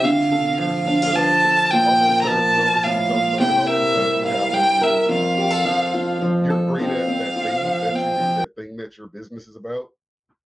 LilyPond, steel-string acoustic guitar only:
\new Staff \with { instrumentName = "Steel-string acoustic guitar" } { \time 3/4 \key f \major \tempo 4 = 107 << { f'8 a'4 d'16 f'8. a'8 | f'8 bes'4 f'4. | e'8 bes'4 e'4 bes'8 | f'8 g'16 a'8. f'4 a'8 |
<f c' f' a'>8 c'8 f'4 c'4 | } \\ { d4 f4 f4 | bes,4 f4 a,8 bes,8 | c4 g4 g4 | f,4 f4 f4 |
f,4. f4 f8 | } >> }